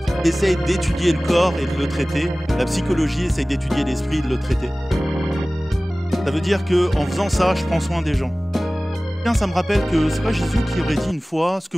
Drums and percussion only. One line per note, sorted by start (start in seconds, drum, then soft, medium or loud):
0.08 kick medium
0.08 closed hi-hat medium
0.49 closed hi-hat soft
0.88 kick medium
0.88 closed hi-hat soft
1.28 snare medium
1.28 closed hi-hat medium
1.69 closed hi-hat soft
2.09 closed hi-hat soft
2.49 kick medium
2.49 closed hi-hat medium
2.90 closed hi-hat soft
3.30 kick medium
3.30 closed hi-hat soft
3.70 snare loud
3.70 closed hi-hat medium
4.11 closed hi-hat soft
4.51 kick medium
4.51 closed hi-hat soft
4.91 kick loud
4.91 closed hi-hat medium
5.33 closed hi-hat soft
5.72 kick medium
5.72 closed hi-hat soft
6.12 snare loud
6.12 closed hi-hat medium
6.53 closed hi-hat soft
6.92 kick medium
6.92 closed hi-hat soft
7.33 kick loud
7.33 closed hi-hat medium
7.74 closed hi-hat soft
8.14 kick medium
8.14 closed hi-hat soft
8.54 snare medium
8.54 closed hi-hat medium
8.95 closed hi-hat soft
9.34 kick medium
9.34 closed hi-hat soft
9.75 kick loud
9.75 closed hi-hat medium
10.16 closed hi-hat soft
10.56 kick medium
10.56 closed hi-hat soft
10.96 snare loud
10.96 closed hi-hat medium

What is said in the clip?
essaye d'étudier le corps et de le traiter. La psychologie essaye d'étudier l'esprit de le traiter. Ça veut dire qu'en faisant ça, je prends soin des gens. Tiens, ça me rappelle que c'est pas Jésus qui aurait dit une fois ce que